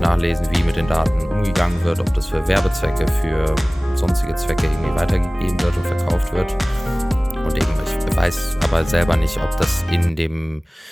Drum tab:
SH |xx-xxx-xxx-xxx-x|xx-xxx-xxx-xxx-x|xx-xxx-xxx-xxx-x|xx-xxx-xxx-xxx-x|
CP |----x-------x---|----x-------x---|----x-------x---|----x-------x---|
T2 |----o-o---------|----o-o---------|----o-o---------|----o-o---------|
BD |o---o---o---o---|o---o---o---o---|o---o---o---o---|o---o---o---o---|

SH |xx-xxx-xxx-xxx-x|
CP |----x-------x---|
T2 |----o-o---------|
BD |o---o---o---o---|